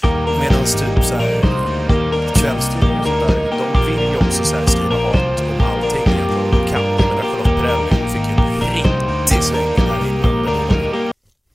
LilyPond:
<<
  \new Staff \with { instrumentName = "Clean electric guitar" } { \time 4/4 \key ees \major \tempo 4 = 129 <bes g'>8 <d' bes'>8 <bes g'>4 <bes g'>8 <d' bes'>8 <ees' c''>4 | <bes g'>8 <d' bes'>8 <bes g'>4 <bes g'>8 <d' bes'>8 <ees' bes'>8 <bes g'>8 | <bes g'>8 <d' bes'>8 <bes g'>4 <bes g'>8 <d' bes'>8 <f' c''>4 | <bes g'>8 <d' bes'>8 <bes g'>4 <bes g'>8 <d' bes'>8 <d' bes'>8 <bes g'>8 |
<bes g'>8 <d' bes'>8 <bes g'>4 <bes g'>8 <d' bes'>8 <ees' c''>4 | <bes g'>8 <d' bes'>8 <bes g'>4 <bes g'>8 <d' bes'>8 <ees' bes'>8 <bes g'>8 | }
  \new Staff \with { instrumentName = "Overdriven electric guitar" } { \time 4/4 \key ees \major <ees g bes ees'>8. <g bes ees'>8 <g bes ees'>4~ <g bes ees'>16 <ees g bes ees'>8 <ees g bes ees'>8 <ees g bes ees'>8 | <ees g bes ees'>8. <g bes ees'>8 <g bes ees'>4~ <g bes ees'>16 <ees g bes ees'>8 <ees g bes ees'>8 <ees g bes ees'>8 | <bes, d f bes f' g'>8. <f bes f' g'>8 <f bes f' g'>4~ <f bes f' g'>16 <f bes f' g'>8 <f bes f' g'>8 <f bes f' g'>8 | <bes, d f bes f' g'>8. <f bes f' g'>8 <f bes f' g'>4~ <f bes f' g'>16 <f bes f' g'>8 <f bes f' g'>8 <f bes f' g'>8 |
<ees g bes ees' g'>8. <bes ees' g'>8 <bes ees' g'>4~ <bes ees' g'>16 <g bes ees' g'>8 <g bes ees' g'>8 <g bes ees' g'>8 | <ees g bes ees' g'>8. <bes ees' g'>8 <bes ees' g'>4~ <bes ees' g'>16 <g bes ees' g'>8 <g bes ees' g'>8 <g bes ees' g'>8 | }
  \new Staff \with { instrumentName = "Picked electric bass" } { \clef bass \time 4/4 \key ees \major ees,4 bes,,8 aes,,8 bes,,8 bes,,8 c,8 d,8 | ees,4 bes,,8 c,8 bes,,8 d,4 r8 | bes,,4 f,8 ees,8 f,8 bes,,8 c,8 d,8 | bes,,4 f,8 g,8 f,8 g,4 r8 |
ees,4 bes,,8 aes,,8 bes,,8 bes,,8 c,8 d,8 | ees,4 bes,,8 c,8 bes,,8 d,4 r8 | }
  \new DrumStaff \with { instrumentName = "Drums" } \drummode { \time 4/4 <hh bd>8 hho8 <hh bd sn>8 hho8 <hh bd>8 hho8 <hh bd sn>8 hho8 | <hh bd>8 hho8 <hh bd sn>8 hho8 <hh bd>8 hho8 <hh bd sn>8 hho8 | <hh bd>8 hho8 <hh bd sn>8 hho8 <hh bd>8 hho8 <hh bd sn>8 hho8 | <hh bd>8 hho8 <hh bd sn>8 hho8 <hh bd>8 hho8 <hh bd sn>8 hho8 |
<hh bd>8 hho8 <hh bd sn>8 hho8 <hh bd>8 hho8 <hh bd sn>8 hho8 | <hh bd>8 hho8 <hh bd sn>8 hho8 <hh bd>8 hho8 <hh bd sn>8 hho8 | }
>>